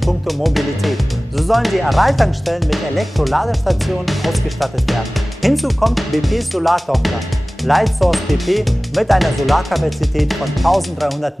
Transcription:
0.02 G1, kick, closed hi-hat
0.30 closed hi-hat
0.46 G1, kick, closed hi-hat
0.56 G2, snare, closed hi-hat
0.73 G2
0.84 snare, open hi-hat
1.00 C2, kick, closed hi-hat
1.10 A#1, closed hi-hat
1.38 kick, closed hi-hat
1.54 A#1, closed hi-hat
1.65 snare, closed hi-hat
1.82 F1
1.92 G1, kick, open hi-hat
2.08 F1, closed hi-hat
2.19 G1, kick, closed hi-hat
2.46 closed hi-hat
2.62 G1, kick, closed hi-hat
2.73 G2, snare, closed hi-hat
2.90 G2
3.00 open hi-hat
3.16 D2, kick, closed hi-hat
3.27 closed hi-hat
3.43 G2
3.54 kick, closed hi-hat
3.70 G2, kick, closed hi-hat
3.81 D2, snare, closed hi-hat
4.08 G1, snare, open hi-hat
4.24 A1, snare, closed hi-hat
4.35 A#1, kick, closed hi-hat
4.51 closed hi-hat
4.62 closed hi-hat
4.78 C2, kick, closed hi-hat
4.88 A#1, snare, closed hi-hat
5.05 closed hi-hat
5.16 kick, snare, closed hi-hat
5.32 closed hi-hat
5.43 D2, closed hi-hat
5.59 closed hi-hat
5.70 kick, closed hi-hat
5.86 D2, kick, closed hi-hat
5.97 snare, closed hi-hat
6.13 D3, closed hi-hat
6.24 F2, kick, open hi-hat
6.41 closed hi-hat
6.51 closed hi-hat
6.67 closed hi-hat
6.78 closed hi-hat
6.94 D#2, kick, closed hi-hat
7.05 F2, snare, closed hi-hat
7.22 closed hi-hat
7.32 kick, closed hi-hat
7.48 closed hi-hat
7.59 D#2, closed hi-hat
7.75 closed hi-hat
7.86 kick, closed hi-hat
8.02 F2, kick, closed hi-hat
8.13 snare, closed hi-hat
8.29 F3, kick, closed hi-hat
8.40 open hi-hat
8.56 A1, closed hi-hat
8.67 A#1, kick, closed hi-hat
8.84 closed hi-hat
8.94 closed hi-hat
9.11 C2, kick, closed hi-hat
9.21 A#1, snare, closed hi-hat
9.38 closed hi-hat
9.49 kick, snare, closed hi-hat
9.65 closed hi-hat
9.75 D2, closed hi-hat
9.92 closed hi-hat
10.03 kick, closed hi-hat
10.19 D2, kick, closed hi-hat
10.30 snare, closed hi-hat
10.46 D3, closed hi-hat
10.57 F2, kick, open hi-hat
10.74 closed hi-hat
10.84 closed hi-hat
11.01 closed hi-hat
11.11 closed hi-hat

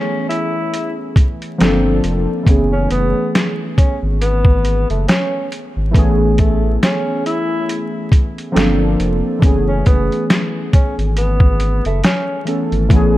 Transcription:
Already playing: E3 A3 B3 C#4 G#4
0.29 E4, closed hi-hat
0.74 closed hi-hat
1.16 kick, closed hi-hat
1.42 closed hi-hat
1.58 G1 F3 A#3 C4 D4 A4, snare, closed hi-hat
2.04 F1, closed hi-hat
2.43 F#1 E3 A3 B3, kick
2.47 C#4 G#4, closed hi-hat
2.72 C#4
2.90 F#1 B3, closed hi-hat
3.35 snare, closed hi-hat
3.78 C#4, kick, closed hi-hat
4.02 G#1
4.21 B3, closed hi-hat
4.45 kick
4.65 closed hi-hat
4.90 F#1 A3, closed hi-hat
5.08 C#4, snare, closed hi-hat
5.52 closed hi-hat
5.76 G#1
5.91 A1 E3 A3 B3, kick
5.96 C#4 G#4, closed hi-hat
6.38 A3, kick, closed hi-hat
6.83 C#4, snare, closed hi-hat
7.26 E4, closed hi-hat
7.69 closed hi-hat
8.12 kick, closed hi-hat
8.38 closed hi-hat
8.52 G1 F3 A#3 C4 D4 A4
8.56 snare, closed hi-hat
8.99 F1, closed hi-hat
9.39 F#1 E3 A3 B3, kick
9.43 C#4 G#4, closed hi-hat
9.68 C#4
9.86 F#1 B3, kick, closed hi-hat
10.12 closed hi-hat
10.30 snare, closed hi-hat
10.73 C#4, kick, closed hi-hat
10.98 G#1, closed hi-hat
11.17 B3, closed hi-hat
11.40 kick
11.60 closed hi-hat
11.85 F#1 A3, closed hi-hat
12.04 C#4, snare, closed hi-hat
12.45 E3 A3 B3 C#4 A4, closed hi-hat
12.72 G#1, closed hi-hat
12.89 A1 E3 A3 B3, kick, closed hi-hat
12.94 C#4 G#4

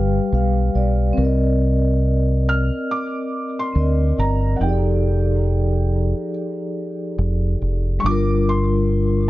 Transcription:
Already playing: G1 G3 G4 B4 F5 G5 F6
0.32 B1 F5
0.75 B1 D5
1.13 C4 A#4
1.18 C2 D5
1.25 D#5
2.49 F6
2.91 D6
3.59 C6
3.73 D2 C4 A#4
3.77 D5 D#5
4.19 G1 A#5
4.56 F3 D#4 F#5
4.61 F1 G4 G5
4.66 G#4 D5
4.73 A4
7.18 F1
7.62 F1
7.99 G3 C#6
8.03 G1 D4 F4 D6
8.11 A#4
8.49 C6

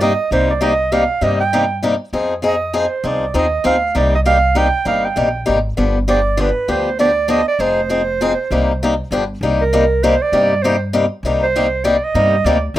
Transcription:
Already playing: G2
0.00 C3 G3 A#3 D#4 G4 D#5
0.31 C2 C3 G3 A#3 D#4 G4 C5
0.51 D5
0.61 C3 G3 A#3 D#4 G4 D#5
0.92 C3 G3 A#3 D#4 G4 F5
1.21 G2 C3 G3 A#3 D#4 G4 D#5
1.41 G5
1.53 C3 G3 A#3 D#4 G4
1.83 C3 G3 A#3 D#4 G4
2.13 F2 F3 C4 D#4 G#4
2.42 F3 C4 D#4 G#4
2.48 D#5
2.73 F3 C4 D#4 G#4 C5
3.04 C2 F3 C4 D#4 G#4 D5
3.34 D#2 F3 C4 D#4 G#4
3.39 D#5
3.64 D2 F3 C4 D#4 G#4 F5
3.95 C2 C3 G3 A#3 D#4 G4 D5
4.15 D#5
4.25 C3 G3 A#3 D#4 G4 F5
4.55 C3 G3 A#3 D#4 G4 G5
4.85 G1 C3 G3 A#3 D#4 G4 F5
5.05 G5
5.16 A#1 C3 G3 A#3 D#4 G4
5.46 G#1 C3 G3 A#3 D#4 G4
5.77 G1 D3 F3 B3 D4 G4
6.08 D3 F3 B3 D4 G4 D5
6.37 D3 F3 B3 D4 G4 B4
6.68 D2 D3 F3 B3 D4 G4 C5
6.99 D3 F3 B3 D4 G4 D5
7.28 D3 F3 B3 D4 G4 D#5
7.48 D5
7.59 F1 F3 C4 D#4 G#4 C5
7.89 F3 C4 D#4 G#4
8.21 F3 C4 D#4 G#4
8.51 C2 C3 G3 A#3 D#4 G4
8.83 C3 G3 A#3 D#4 G4
9.11 G1 D3 F3 B3 D4 G4
9.41 C2 C3 G3 A#3 D#4 G4
9.61 A#4
9.73 C3 G3 A#3 D#4 G4
10.03 C3 G3 A#3 D#4 G4 C5
10.22 D5
10.32 G2 C3 G3 A#3 D#4 G4
10.63 C3 G3 A#3 D#4 G4 C5
10.93 C3 G3 A#3 D#4 G4
11.23 C2 C3 G3 A#3 D#4 G4
11.43 C5
11.56 C3 G3 A#3 D#4 G4
11.84 C3 G3 A#3 D#4 G4 D5
12.04 D#5
12.14 G2 C3 G3 A#3 D#4 G4
12.44 D2 C3 G3 A#3 D#4 G4 D5
12.74 D#2

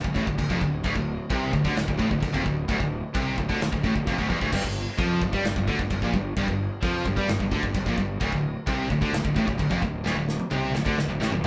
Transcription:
0.04 D1 D2, kick
0.15 A1 A2, kick
0.27 D1 D2, kick
0.39 D1 D2, kick, china
0.50 F1 F2, kick
0.61 D1 D2, kick
0.84 D1 D2, kick, china
0.96 D1 D2, kick
1.30 C2 C3, kick, china
1.53 D1 D2, kick
1.65 D2 D3, kick
1.75 D1 D2, snare, china
1.87 D1 D2, kick
1.98 A1 A2, kick
2.09 D1 D2, kick
2.20 D1 D2, kick, china
2.33 F1 F2, kick
2.44 D1 D2, kick
2.68 D1 D2, kick, china
2.80 D1 D2, kick
3.14 C2 C3, kick, china
3.38 D1 D2, kick
3.49 D2 D3, kick
3.61 D1 D2, snare, china
3.72 D1 D2, kick
3.84 A1 A2, kick
3.96 D1 D2, kick
4.07 F1 F2, kick, china
4.18 D1 D2, kick
4.30 E1 E2, kick
4.40 D1 D2, kick
4.52 G1 G2, kick, crash, china
4.64 G1 G2, kick
4.98 F2 F3, kick, china
5.21 G1 G2, kick
5.33 G2 G3, kick
5.44 G1 G2, snare, china
5.56 G1 G2, kick
5.68 D2 D3, kick
5.79 G1 G2, kick
5.90 G1 G2, kick, china
6.02 A#1 A#2, kick
6.14 G1 G2, kick
6.36 G1 G2, kick, china
6.48 G1 G2, kick
6.83 F2 F3, kick, china
7.05 G1 G2, kick
7.16 G2 G3, kick
7.27 G1 G2, snare, china
7.39 G1 G2, kick
7.51 D2 D3, kick
7.63 G1 G2, kick
7.74 G1 G2, kick, china
7.86 A#1 A#2, kick
7.97 G1 G2, kick
8.20 D1 D2, kick, china
8.31 D1 D2, kick
8.67 C2 C3, kick, china
8.89 D1 D2, kick
9.01 D2 D3, kick
9.13 D1 D2, snare, china
9.24 D1 D2, kick
9.36 A1 A2, kick
9.47 D1 D2, kick
9.58 D1 D2, kick, china
9.70 F1 F2, kick
9.81 D1 D2, kick
10.04 D1 D2, snare
10.16 D1 D2
10.29 snare
10.40 high tom
10.50 C2 C3, mid tom
10.74 D1 D2, snare
10.85 D2 D3, kick
10.98 D1 D2, snare
11.09 D1 D2
11.20 A1 A2, snare
11.32 D1 D2, mid tom

